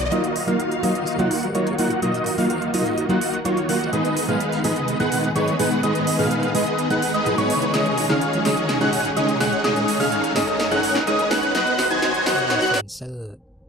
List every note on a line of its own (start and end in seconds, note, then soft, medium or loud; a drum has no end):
0.00 riser medium
0.11 11.51 D#3 medium
0.11 0.20 F#3 medium
0.11 3.89 F#3 medium
0.11 3.89 A#3 medium
0.11 0.45 A#3 medium
0.11 0.20 A#3 medium
0.11 0.45 D#4 medium
0.11 0.20 D#4 medium
0.11 0.45 F4 medium
0.11 0.20 F4 medium
0.11 0.45 F#4 medium
0.11 0.45 D#5 medium
0.11 2.00 F5 medium
0.11 0.45 D#6 loud
0.11 closed hi-hat medium
0.11 riser medium
0.24 closed hi-hat soft
0.36 open hi-hat loud
0.47 0.55 F#3 medium
0.47 0.56 A#3 medium
0.47 0.80 A#3 medium
0.47 0.80 D#4 medium
0.47 0.56 D#4 medium
0.47 0.80 F4 medium
0.47 0.56 F4 medium
0.47 0.80 F#4 medium
0.47 0.80 F5 medium
0.47 0.81 F6 medium
0.47 closed hi-hat soft
0.60 closed hi-hat medium
0.71 closed hi-hat soft
0.83 0.91 F#3 medium
0.83 0.91 A#3 medium
0.83 1.16 A#3 medium
0.83 1.16 D#4 medium
0.83 0.91 D#4 medium
0.83 1.16 F4 medium
0.83 0.92 F4 medium
0.83 1.16 F#4 medium
0.83 1.16 D#5 medium
0.83 1.16 D#6 medium
0.83 open hi-hat loud
0.95 closed hi-hat soft
1.07 closed hi-hat medium
1.18 1.27 F#3 loud
1.18 1.27 A#3 medium
1.18 1.47 A#3 medium
1.18 1.47 D#4 medium
1.18 1.27 D#4 medium
1.18 1.47 F4 medium
1.18 1.27 F4 loud
1.18 1.47 F#4 medium
1.18 1.47 F#5 loud
1.18 1.47 F#6 loud
1.18 closed hi-hat soft
1.31 open hi-hat loud
1.43 closed hi-hat soft
1.54 1.67 F#3 medium
1.54 1.68 A#3 medium
1.54 1.76 A#3 medium
1.54 1.76 D#4 medium
1.54 1.68 D#4 medium
1.54 1.76 F4 medium
1.54 1.68 F4 medium
1.54 1.76 F#4 medium
1.54 1.76 C#5 medium
1.54 1.76 C#6 medium
1.54 closed hi-hat medium
1.67 closed hi-hat soft
1.78 1.86 F#3 medium
1.78 1.87 A#3 medium
1.78 2.00 A#3 medium
1.78 2.00 D#4 medium
1.78 1.87 D#4 medium
1.78 2.00 F4 medium
1.78 1.87 F4 medium
1.78 2.00 F#4 medium
1.78 2.00 F#5 loud
1.78 2.00 F#6 loud
1.78 open hi-hat loud
1.90 closed hi-hat soft
2.02 2.10 F#3 medium
2.02 2.10 A#3 medium
2.02 2.35 A#3 medium
2.02 2.35 D#4 medium
2.02 2.11 D#4 medium
2.02 2.35 F4 medium
2.02 2.11 F4 medium
2.02 2.35 F#4 medium
2.02 2.35 D#5 medium
2.02 2.35 D#6 medium
2.02 closed hi-hat medium
2.14 closed hi-hat soft
2.26 open hi-hat loud
2.37 2.46 F#3 medium
2.37 2.46 A#3 medium
2.37 2.71 A#3 medium
2.37 2.71 D#4 medium
2.37 2.46 D#4 medium
2.37 2.71 F4 medium
2.37 2.46 F4 medium
2.37 2.71 F#4 medium
2.37 2.71 F5 medium
2.37 2.71 F6 medium
2.37 open hi-hat medium
2.50 closed hi-hat medium
2.62 closed hi-hat soft
2.73 2.82 F#3 medium
2.73 2.82 A#3 medium
2.73 3.07 A#3 medium
2.73 3.07 D#4 medium
2.73 2.82 D#4 medium
2.73 3.07 F4 medium
2.73 2.82 F4 loud
2.73 3.07 F#4 medium
2.73 3.07 D#5 medium
2.73 3.07 D#6 medium
2.73 open hi-hat loud
2.86 closed hi-hat soft
2.98 closed hi-hat medium
3.09 3.17 F#3 loud
3.09 3.17 A#3 medium
3.09 3.38 A#3 medium
3.09 3.38 D#4 medium
3.09 3.18 D#4 medium
3.09 3.38 F4 medium
3.09 3.18 F4 loud
3.09 3.38 F#4 medium
3.09 3.38 F#5 loud
3.09 3.38 F#6 loud
3.09 closed hi-hat soft
3.21 open hi-hat loud
3.33 closed hi-hat soft
3.45 3.58 F#3 medium
3.45 3.58 A#3 medium
3.45 3.66 A#3 medium
3.45 3.66 D#4 medium
3.45 3.58 D#4 medium
3.45 3.66 F4 medium
3.45 3.58 F4 medium
3.45 3.66 F#4 medium
3.45 3.66 C#5 medium
3.45 3.66 C#6 medium
3.45 closed hi-hat medium
3.57 closed hi-hat soft
3.68 3.77 F#3 medium
3.68 3.77 A#3 medium
3.68 3.90 A#3 medium
3.68 3.90 D#4 medium
3.68 3.77 D#4 medium
3.68 3.90 F4 medium
3.68 3.77 F4 medium
3.68 3.90 F#4 medium
3.68 3.90 F#5 loud
3.68 3.90 F#6 loud
3.68 open hi-hat loud
3.92 4.01 G#2 medium
3.92 4.01 G#3 medium
3.92 4.26 G#3 medium
3.92 7.70 G#3 medium
3.92 4.01 B3 medium
3.92 4.26 B3 medium
3.92 7.70 B3 medium
3.92 4.26 D#4 medium
3.92 4.01 D#4 medium
3.92 11.51 G#4 medium
3.92 4.01 G#4 medium
3.92 4.26 B4 medium
3.92 4.26 D#5 medium
3.92 4.26 D#6 medium
3.92 closed hi-hat medium
4.05 closed hi-hat soft
4.17 open hi-hat loud
4.28 4.36 G#2 medium
4.28 4.36 G#3 medium
4.28 4.61 G#3 medium
4.28 4.37 B3 medium
4.28 4.61 B3 medium
4.28 4.61 D#4 medium
4.28 4.37 D#4 medium
4.28 4.37 G#4 medium
4.28 4.61 B4 medium
4.28 4.61 F5 medium
4.28 4.61 F6 medium
4.28 closed hi-hat soft
4.40 closed hi-hat medium
4.52 closed hi-hat soft
4.64 4.72 G#2 medium
4.64 4.97 G#3 medium
4.64 4.72 G#3 medium
4.64 4.72 B3 medium
4.64 4.97 B3 medium
4.64 4.97 D#4 medium
4.64 4.73 D#4 medium
4.64 4.73 G#4 loud
4.64 4.97 B4 medium
4.64 4.97 D#5 medium
4.64 4.97 D#6 medium
4.64 open hi-hat loud
4.76 closed hi-hat soft
4.88 closed hi-hat medium
4.99 5.08 G#2 loud
4.99 5.08 G#3 medium
4.99 5.28 G#3 medium
4.99 5.08 B3 medium
4.99 5.28 B3 medium
4.99 5.28 D#4 medium
4.99 5.08 D#4 medium
4.99 5.08 G#4 loud
4.99 5.28 B4 medium
4.99 5.28 F#5 loud
4.99 5.28 F#6 loud
4.99 closed hi-hat soft
5.12 open hi-hat loud
5.24 closed hi-hat soft
5.35 5.48 G#2 medium
5.35 5.57 G#3 medium
5.35 5.48 G#3 medium
5.35 5.49 B3 medium
5.35 5.57 B3 medium
5.35 5.57 D#4 medium
5.35 5.49 D#4 medium
5.35 5.49 G#4 medium
5.35 5.57 B4 medium
5.35 5.57 C#5 medium
5.35 5.57 C#6 medium
5.35 closed hi-hat medium
5.48 closed hi-hat soft
5.59 5.67 G#2 medium
5.59 5.67 G#3 medium
5.59 5.80 G#3 medium
5.59 5.68 B3 medium
5.59 5.80 B3 medium
5.59 5.80 D#4 medium
5.59 5.68 D#4 medium
5.59 5.68 G#4 medium
5.59 5.81 B4 medium
5.59 5.81 F#5 loud
5.59 5.80 F#6 medium
5.59 open hi-hat loud
5.71 closed hi-hat soft
5.83 5.91 G#2 medium
5.83 5.91 G#3 medium
5.83 6.16 G#3 medium
5.83 5.91 B3 medium
5.83 6.16 B3 medium
5.83 6.16 D#4 medium
5.83 5.92 D#4 medium
5.83 5.92 G#4 medium
5.83 6.16 B4 medium
5.83 6.16 D#5 medium
5.83 6.16 D#6 medium
5.83 closed hi-hat medium
5.95 closed hi-hat soft
6.07 open hi-hat loud
6.18 6.27 G#2 medium
6.18 6.27 G#3 medium
6.18 6.52 G#3 medium
6.18 6.27 B3 medium
6.18 6.52 B3 medium
6.18 6.52 D#4 medium
6.18 6.27 D#4 medium
6.18 6.27 G#4 medium
6.18 6.52 B4 medium
6.18 6.52 F5 medium
6.18 6.52 F6 medium
6.18 open hi-hat medium
6.31 closed hi-hat medium
6.43 closed hi-hat soft
6.54 6.62 G#2 medium
6.54 6.63 G#3 medium
6.54 6.88 G#3 medium
6.54 6.63 B3 medium
6.54 6.88 B3 medium
6.54 6.88 D#4 medium
6.54 6.63 D#4 medium
6.54 6.63 G#4 medium
6.54 6.88 B4 medium
6.54 6.88 D#5 medium
6.54 6.88 D#6 medium
6.54 open hi-hat loud
6.67 closed hi-hat soft
6.78 closed hi-hat medium
6.90 6.98 G#2 loud
6.90 6.98 G#3 medium
6.90 7.12 G#3 medium
6.90 7.12 B3 medium
6.90 6.99 B3 medium
6.90 7.12 D#4 medium
6.90 6.99 D#4 medium
6.90 6.99 G#4 loud
6.90 7.12 B4 medium
6.90 7.12 F#5 loud
6.90 7.12 F#6 loud
6.90 closed hi-hat soft
7.02 open hi-hat loud
7.14 7.35 G#3 loud
7.14 7.35 B3 medium
7.14 7.35 D#4 medium
7.14 7.35 B4 medium
7.14 7.35 D#5 loud
7.14 7.35 D#6 loud
7.14 closed hi-hat soft
7.25 7.34 G#2 medium
7.25 7.34 G#3 medium
7.25 7.34 B3 medium
7.25 7.34 D#4 medium
7.25 7.34 G#4 loud
7.25 closed hi-hat medium
7.37 7.51 G#2 medium
7.37 7.51 G#3 medium
7.37 7.71 G#3 medium
7.37 7.51 B3 medium
7.37 7.71 B3 medium
7.37 7.71 D#4 medium
7.37 7.51 D#4 medium
7.37 7.51 G#4 loud
7.37 7.71 B4 medium
7.37 7.71 C#5 loud
7.37 7.71 C#6 loud
7.37 closed hi-hat soft
7.50 open hi-hat loud
7.62 closed hi-hat soft
7.73 7.82 C#3 medium
7.73 8.07 G#3 medium
7.73 11.51 G#3 medium
7.73 7.82 G#3 medium
7.73 7.82 C#4 medium
7.73 9.62 C#4 medium
7.73 8.07 C#4 medium
7.73 8.07 D#4 medium
7.73 7.82 D#4 medium
7.73 7.82 G#4 medium
7.73 8.07 C#5 medium
7.73 8.07 D#5 medium
7.73 8.07 D#6 medium
7.73 snare medium
7.73 closed hi-hat medium
7.86 closed hi-hat soft
7.98 open hi-hat loud
8.09 8.17 C#3 medium
8.09 8.17 G#3 medium
8.09 8.42 G#3 medium
8.09 8.18 C#4 medium
8.09 8.42 C#4 medium
8.09 8.42 D#4 medium
8.09 8.18 D#4 medium
8.09 8.18 G#4 medium
8.09 8.42 C#5 medium
8.09 8.42 F5 medium
8.09 8.42 F6 medium
8.09 snare soft
8.21 closed hi-hat medium
8.33 closed hi-hat soft
8.44 8.53 C#3 medium
8.44 8.53 G#3 medium
8.44 8.78 G#3 medium
8.44 8.53 C#4 medium
8.44 8.78 C#4 medium
8.44 8.78 D#4 medium
8.44 8.53 D#4 medium
8.44 8.54 G#4 loud
8.44 8.78 C#5 medium
8.44 8.78 D#5 medium
8.44 8.78 D#6 medium
8.44 snare medium
8.44 open hi-hat loud
8.57 closed hi-hat soft
8.69 snare medium
8.69 closed hi-hat medium
8.80 8.89 C#3 loud
8.80 8.89 G#3 medium
8.80 9.09 G#3 medium
8.80 8.89 C#4 medium
8.80 9.09 C#4 medium
8.80 9.09 D#4 medium
8.80 8.89 D#4 medium
8.80 8.89 G#4 loud
8.80 9.09 C#5 medium
8.80 9.09 F#5 loud
8.80 9.09 F#6 loud
8.80 closed hi-hat soft
8.93 open hi-hat loud
9.05 closed hi-hat soft
9.16 9.29 C#3 medium
9.16 9.38 G#3 medium
9.16 9.29 G#3 medium
9.16 9.30 C#4 medium
9.16 9.38 C#4 medium
9.16 9.38 D#4 medium
9.16 9.30 D#4 medium
9.16 9.30 G#4 medium
9.16 9.38 C#5 medium
9.16 9.38 D#5 medium
9.16 9.38 D#6 medium
9.16 closed hi-hat medium
9.29 closed hi-hat soft
9.40 9.48 C#3 medium
9.40 9.48 G#3 medium
9.40 9.61 G#3 medium
9.40 9.49 C#4 medium
9.40 9.61 C#4 medium
9.40 9.61 D#4 medium
9.40 9.49 D#4 medium
9.40 9.49 G#4 medium
9.40 9.61 C#5 medium
9.40 9.61 F#5 loud
9.40 9.61 F#6 loud
9.40 snare medium
9.40 open hi-hat loud
9.52 closed hi-hat soft
9.64 9.72 C#3 medium
9.64 9.72 G#3 medium
9.64 9.97 G#3 medium
9.64 9.72 C#4 medium
9.64 9.97 C#4 medium
9.64 9.97 D#4 medium
9.64 11.53 D#4 medium
9.64 9.73 D#4 medium
9.64 9.73 G#4 medium
9.64 9.97 C#5 medium
9.64 9.97 D#5 medium
9.64 9.97 D#6 medium
9.64 snare medium
9.64 closed hi-hat medium
9.76 closed hi-hat soft
9.88 open hi-hat loud
9.99 10.08 C#3 medium
9.99 10.08 G#3 medium
9.99 10.33 G#3 medium
9.99 10.08 C#4 medium
9.99 10.33 C#4 medium
9.99 10.33 D#4 medium
9.99 10.08 D#4 medium
9.99 10.08 G#4 medium
9.99 10.33 C#5 medium
9.99 10.33 F5 medium
9.99 10.33 F6 medium
9.99 open hi-hat medium
10.12 closed hi-hat medium
10.24 closed hi-hat soft
10.35 10.44 C#3 medium
10.35 10.44 G#3 medium
10.35 10.69 G#3 medium
10.35 10.44 C#4 medium
10.35 10.69 C#4 medium
10.35 10.69 D#4 medium
10.35 10.44 D#4 medium
10.35 10.44 G#4 loud
10.35 10.69 C#5 medium
10.35 10.69 D#5 medium
10.35 10.69 D#6 medium
10.35 snare medium
10.35 open hi-hat loud
10.48 closed hi-hat soft
10.60 snare medium
10.60 closed hi-hat medium
10.71 10.79 C#3 loud
10.71 11.00 G#3 medium
10.71 10.79 G#3 medium
10.71 10.80 C#4 medium
10.71 11.00 C#4 medium
10.71 11.00 D#4 medium
10.71 10.80 D#4 loud
10.71 10.80 G#4 loud
10.71 11.00 C#5 medium
10.71 11.00 F#5 loud
10.71 11.00 F#6 loud
10.71 closed hi-hat soft
10.83 open hi-hat loud
10.95 snare medium
11.06 11.20 C#3 medium
11.06 11.28 G#3 medium
11.06 11.20 G#3 medium
11.06 11.20 C#4 medium
11.06 11.28 C#4 medium
11.06 11.28 D#4 medium
11.06 11.20 D#4 medium
11.06 11.20 G#4 loud
11.06 11.28 C#5 medium
11.06 11.28 D#5 medium
11.06 11.28 D#6 medium
11.06 closed hi-hat medium
11.19 closed hi-hat soft
11.30 11.39 G#3 medium
11.30 11.52 G#3 medium
11.30 11.52 C#4 medium
11.30 11.39 C#4 medium
11.30 11.52 D#4 medium
11.30 11.39 D#4 medium
11.30 11.39 G#4 medium
11.30 11.52 C#5 medium
11.30 11.52 F#5 loud
11.30 11.52 F#6 loud
11.30 snare medium
11.30 open hi-hat loud
11.43 closed hi-hat soft
11.54 11.62 B2 medium
11.54 12.81 D#3 medium
11.54 11.63 F#3 medium
11.54 12.81 F#3 medium
11.54 11.63 B3 medium
11.54 11.88 B3 medium
11.54 12.81 B3 medium
11.54 11.88 D#4 medium
11.54 11.63 D#4 medium
11.54 11.88 F#4 medium
11.54 12.81 F#4 medium
11.54 11.63 F#4 medium
11.54 11.88 D#5 medium
11.54 11.88 F#5 medium
11.54 11.88 F#6 loud
11.54 snare medium
11.54 closed hi-hat medium
11.67 closed hi-hat soft
11.79 snare medium
11.79 open hi-hat loud
11.90 11.98 B2 medium
11.90 11.98 F#3 medium
11.90 11.98 B3 medium
11.90 12.23 B3 medium
11.90 12.23 D#4 medium
11.90 11.99 D#4 medium
11.90 12.23 F#4 medium
11.90 11.99 F#4 medium
11.90 12.23 D#5 medium
11.90 12.23 G#5 medium
11.90 12.23 G#6 medium
11.90 closed hi-hat soft
12.02 snare medium
12.02 closed hi-hat medium
12.14 closed hi-hat soft
12.25 12.34 B2 medium
12.25 12.34 F#3 medium
12.25 12.34 B3 medium
12.25 12.59 B3 medium
12.25 12.59 D#4 medium
12.25 12.34 D#4 medium
12.25 12.59 F#4 medium
12.25 12.34 F#4 loud
12.25 12.59 D#5 medium
12.25 12.59 F#5 medium
12.25 12.59 F#6 medium
12.25 snare medium
12.25 open hi-hat loud
12.38 closed hi-hat soft
12.50 snare medium
12.50 closed hi-hat medium
12.61 12.70 B2 loud
12.61 12.70 F#3 loud
12.61 12.70 B3 loud
12.61 12.81 B3 medium
12.61 12.81 D#4 medium
12.61 12.70 D#4 loud
12.61 12.81 F#4 medium
12.61 12.70 F#4 loud
12.61 12.81 D#5 medium
12.61 12.81 F#5 loud
12.61 12.81 F#6 loud
12.61 closed hi-hat soft
12.74 snare medium
12.74 open hi-hat loud